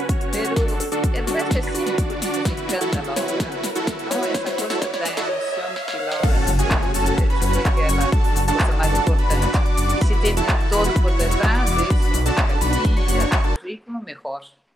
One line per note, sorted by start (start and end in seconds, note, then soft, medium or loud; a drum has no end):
0.00 riser medium
0.09 0.54 C#4 loud
0.09 0.54 F#4 medium
0.09 0.54 C#5 loud
0.09 kick loud
0.09 closed hi-hat loud
0.09 shaker soft
0.21 closed hi-hat soft
0.33 snare medium
0.33 open hi-hat loud
0.33 shaker medium
0.45 closed hi-hat soft
0.45 shaker soft
0.56 0.84 D4 loud
0.56 0.84 F#4 medium
0.56 0.84 A4 loud
0.56 kick loud
0.56 snare medium
0.56 closed hi-hat medium
0.56 shaker soft
0.68 open hi-hat medium
0.68 shaker soft
0.80 0.88 A4 medium
0.80 open hi-hat loud
0.80 shaker medium
0.92 1.25 D4 medium
0.92 1.25 F#4 medium
0.92 0.99 A4 medium
0.92 1.25 A4 loud
0.92 closed hi-hat soft
0.92 shaker soft
1.04 kick loud
1.04 closed hi-hat medium
1.04 shaker soft
1.16 closed hi-hat soft
1.27 1.60 D4 medium
1.27 1.40 F#4 loud
1.27 1.60 F#4 medium
1.27 1.60 A4 loud
1.27 snare medium
1.27 open hi-hat loud
1.27 shaker medium
1.39 closed hi-hat soft
1.39 shaker soft
1.51 kick loud
1.51 snare medium
1.51 closed hi-hat medium
1.51 shaker soft
1.63 1.95 D4 medium
1.63 1.95 F#4 medium
1.63 1.95 B4 medium
1.63 closed hi-hat soft
1.63 shaker soft
1.75 2.10 F#4 medium
1.75 open hi-hat loud
1.75 shaker medium
1.87 snare medium
1.87 closed hi-hat soft
1.87 shaker soft
1.98 2.43 D4 loud
1.98 2.43 F#4 medium
1.98 2.43 D5 loud
1.98 kick loud
1.98 closed hi-hat medium
1.98 shaker soft
2.10 closed hi-hat soft
2.22 snare medium
2.22 open hi-hat loud
2.22 shaker medium
2.34 closed hi-hat soft
2.34 shaker soft
2.45 2.73 E4 medium
2.45 2.73 F#4 medium
2.45 2.73 B4 loud
2.45 kick loud
2.45 snare medium
2.45 closed hi-hat medium
2.45 shaker soft
2.57 closed hi-hat soft
2.57 shaker soft
2.69 snare medium
2.69 open hi-hat loud
2.69 shaker medium
2.81 3.14 E4 medium
2.81 3.14 F#4 medium
2.81 3.14 A4 loud
2.81 closed hi-hat soft
2.81 shaker soft
2.93 kick loud
2.93 snare medium
2.93 closed hi-hat medium
2.93 shaker soft
3.04 closed hi-hat soft
3.16 3.38 E4 medium
3.16 3.38 F#4 medium
3.16 3.38 B4 medium
3.16 3.24 C#5 medium
3.16 snare medium
3.16 open hi-hat loud
3.16 shaker medium
3.28 3.36 C#5 medium
3.28 closed hi-hat soft
3.28 shaker soft
3.40 3.68 E4 medium
3.40 3.68 F#4 medium
3.40 3.68 B4 loud
3.40 kick loud
3.40 snare medium
3.40 closed hi-hat medium
3.40 shaker soft
3.52 closed hi-hat soft
3.64 snare medium
3.64 open hi-hat loud
3.64 shaker medium
3.75 4.08 E4 medium
3.75 4.08 F#4 medium
3.75 4.08 A4 loud
3.75 closed hi-hat soft
3.75 shaker soft
3.87 kick loud
3.87 snare medium
3.87 closed hi-hat medium
3.87 shaker soft
3.99 closed hi-hat soft
4.11 4.33 E4 medium
4.11 4.33 F#4 medium
4.11 4.33 B4 medium
4.11 4.18 C#5 medium
4.11 snare medium
4.11 open hi-hat loud
4.11 shaker medium
4.23 4.30 C#5 medium
4.23 closed hi-hat soft
4.23 shaker soft
4.34 4.62 E4 medium
4.34 4.62 F#4 medium
4.34 4.62 B4 loud
4.34 4.42 C#5 medium
4.34 kick loud
4.34 snare medium
4.34 closed hi-hat medium
4.34 shaker soft
4.46 4.54 C#5 medium
4.46 snare medium
4.46 open hi-hat medium
4.46 shaker soft
4.58 snare medium
4.58 open hi-hat loud
4.58 shaker medium
4.70 4.80 E4 medium
4.70 4.80 F#4 medium
4.70 4.80 A4 loud
4.70 snare medium
4.70 closed hi-hat soft
4.70 shaker soft
4.82 5.09 E4 medium
4.82 5.09 F#4 medium
4.82 5.09 B4 loud
4.82 4.89 C#5 medium
4.82 kick loud
4.82 snare loud
4.82 closed hi-hat medium
4.82 shaker soft
4.94 5.01 C#5 medium
4.94 snare medium
4.94 closed hi-hat soft
5.05 snare loud
5.05 open hi-hat loud
5.05 shaker medium
5.17 5.27 E4 medium
5.17 5.27 F#4 medium
5.17 5.27 A4 loud
5.17 snare medium
5.17 closed hi-hat soft
5.17 shaker soft
5.29 5.37 C#5 medium
5.41 5.48 C#5 medium
5.52 5.60 C#5 medium
5.64 5.72 C#5 medium
5.76 5.84 C#5 medium
5.76 snare medium
5.88 5.96 C#5 medium
5.88 snare medium
6.00 6.07 C#5 loud
6.12 6.19 C#5 medium
6.12 snare medium
6.23 6.51 C#4 loud
6.23 6.51 F#4 medium
6.23 6.51 A4 loud
6.23 6.51 A5 loud
6.23 kick loud
6.23 closed hi-hat medium
6.23 crash loud
6.23 impact medium
6.23 shaker soft
6.35 closed hi-hat soft
6.47 6.64 F#1 loud
6.47 open hi-hat loud
6.47 shaker medium
6.59 6.92 C#4 medium
6.59 6.92 F#4 medium
6.59 6.92 G#4 loud
6.59 6.92 G#5 loud
6.59 closed hi-hat medium
6.59 shaker soft
6.71 kick loud
6.71 clap loud
6.71 closed hi-hat medium
6.71 shaker soft
6.83 closed hi-hat soft
6.94 7.11 F#1 medium
6.94 7.27 C#4 medium
6.94 7.27 F#4 medium
6.94 7.27 A4 loud
6.94 7.27 A5 loud
6.94 open hi-hat loud
6.94 shaker medium
7.06 closed hi-hat medium
7.06 shaker soft
7.18 kick loud
7.18 closed hi-hat medium
7.18 shaker soft
7.30 7.62 C#4 medium
7.30 7.62 F#4 medium
7.30 7.62 B4 medium
7.30 7.62 B5 medium
7.30 closed hi-hat soft
7.42 7.58 F#1 loud
7.42 open hi-hat loud
7.42 shaker medium
7.53 closed hi-hat medium
7.53 shaker soft
7.65 8.10 C#4 loud
7.65 8.10 F#4 medium
7.65 8.10 C#5 loud
7.65 8.10 C#6 loud
7.65 kick loud
7.65 clap loud
7.65 closed hi-hat medium
7.65 shaker soft
7.77 closed hi-hat soft
7.89 8.05 F#1 medium
7.89 open hi-hat loud
7.89 shaker medium
8.01 closed hi-hat medium
8.01 shaker soft
8.12 8.40 D4 loud
8.12 8.40 F#4 medium
8.12 8.40 A4 loud
8.12 8.40 A5 loud
8.12 kick loud
8.12 closed hi-hat medium
8.12 shaker soft
8.24 open hi-hat medium
8.36 8.53 F#1 medium
8.36 open hi-hat loud
8.36 shaker medium
8.48 8.80 D4 medium
8.48 8.80 F#4 medium
8.48 8.80 A4 loud
8.48 8.80 A5 loud
8.48 closed hi-hat medium
8.48 shaker soft
8.60 kick loud
8.60 clap loud
8.60 closed hi-hat medium
8.60 shaker soft
8.71 closed hi-hat soft
8.83 9.00 F#1 medium
8.83 9.16 D4 medium
8.83 9.16 F#4 medium
8.83 9.16 A4 loud
8.83 9.16 A5 loud
8.83 open hi-hat loud
8.83 shaker medium
8.95 closed hi-hat medium
8.95 shaker soft
9.07 kick loud
9.07 closed hi-hat medium
9.07 shaker soft
9.19 9.51 D4 medium
9.19 9.51 F#4 medium
9.19 9.51 B4 medium
9.19 9.51 B5 medium
9.19 closed hi-hat soft
9.30 9.47 F#1 loud
9.30 open hi-hat loud
9.30 shaker medium
9.42 clap soft
9.42 closed hi-hat medium
9.42 shaker soft
9.54 9.99 D4 loud
9.54 9.99 F#4 medium
9.54 9.99 D5 loud
9.54 9.99 D6 loud
9.54 kick loud
9.54 clap loud
9.54 closed hi-hat medium
9.54 shaker soft
9.66 closed hi-hat soft
9.77 9.94 F#1 medium
9.77 open hi-hat loud
9.77 shaker medium
9.89 closed hi-hat medium
9.89 shaker soft
10.01 10.29 E4 loud
10.01 10.29 F#4 medium
10.01 10.29 B4 loud
10.01 10.29 B5 loud
10.01 kick loud
10.01 closed hi-hat medium
10.01 shaker soft
10.13 closed hi-hat soft
10.25 10.42 E1 loud
10.25 open hi-hat loud
10.25 shaker medium
10.37 10.69 E4 loud
10.37 10.69 F#4 medium
10.37 10.69 A4 loud
10.37 10.69 A5 loud
10.37 closed hi-hat medium
10.37 shaker soft
10.49 kick loud
10.49 clap loud
10.49 closed hi-hat medium
10.49 shaker soft
10.61 closed hi-hat soft
10.72 10.89 E1 medium
10.72 11.05 E4 medium
10.72 11.05 F#4 medium
10.72 11.05 B4 medium
10.72 11.05 B5 loud
10.72 open hi-hat loud
10.72 shaker medium
10.84 closed hi-hat medium
10.84 shaker soft
10.96 kick loud
10.96 closed hi-hat medium
10.96 shaker soft
11.08 11.40 E4 medium
11.08 11.40 F#4 medium
11.08 11.40 C#5 medium
11.08 11.40 C#6 medium
11.08 closed hi-hat soft
11.20 11.36 E1 loud
11.20 open hi-hat loud
11.20 shaker medium
11.31 closed hi-hat soft
11.31 shaker soft
11.43 11.88 E4 loud
11.43 11.88 F#4 medium
11.43 11.88 D5 loud
11.43 11.88 D6 loud
11.43 kick loud
11.43 clap loud
11.43 closed hi-hat medium
11.43 shaker soft
11.55 closed hi-hat soft
11.67 11.83 E1 medium
11.67 open hi-hat loud
11.67 shaker medium
11.78 closed hi-hat soft
11.78 shaker soft
11.90 12.18 D4 loud
11.90 12.18 F#4 medium
11.90 12.18 B4 loud
11.90 12.18 B5 loud
11.90 kick loud
11.90 closed hi-hat medium
11.90 shaker soft
12.02 open hi-hat medium
12.14 12.31 B1 loud
12.14 open hi-hat loud
12.14 shaker medium
12.26 12.58 D4 medium
12.26 12.58 F#4 medium
12.26 12.58 A4 loud
12.26 12.58 A5 loud
12.26 closed hi-hat medium
12.26 shaker soft
12.38 kick loud
12.38 clap loud
12.38 closed hi-hat medium
12.38 shaker soft
12.49 closed hi-hat soft
12.61 12.78 B1 loud
12.61 12.94 D4 medium
12.61 12.94 F#4 medium
12.61 12.94 B4 loud
12.61 12.94 B5 loud
12.61 open hi-hat loud
12.61 shaker medium
12.73 closed hi-hat soft
12.73 shaker soft
12.85 kick loud
12.85 closed hi-hat soft
12.85 shaker soft
12.97 13.29 D4 medium
12.97 13.29 F#4 medium
12.97 13.29 C#5 medium
12.97 13.29 C#6 medium
12.97 closed hi-hat soft
13.08 13.25 F#1 loud
13.08 open hi-hat loud
13.08 shaker medium
13.20 clap soft
13.20 closed hi-hat soft
13.20 shaker soft
13.32 13.41 D4 loud
13.32 13.41 F#4 medium
13.32 13.41 C#5 loud
13.32 13.41 C#6 loud
13.32 kick loud
13.32 clap loud
13.32 closed hi-hat soft
13.32 shaker soft
13.44 13.53 D4 medium
13.44 13.53 F#4 medium
13.44 13.53 A4 loud
13.44 13.53 A5 medium
13.44 closed hi-hat soft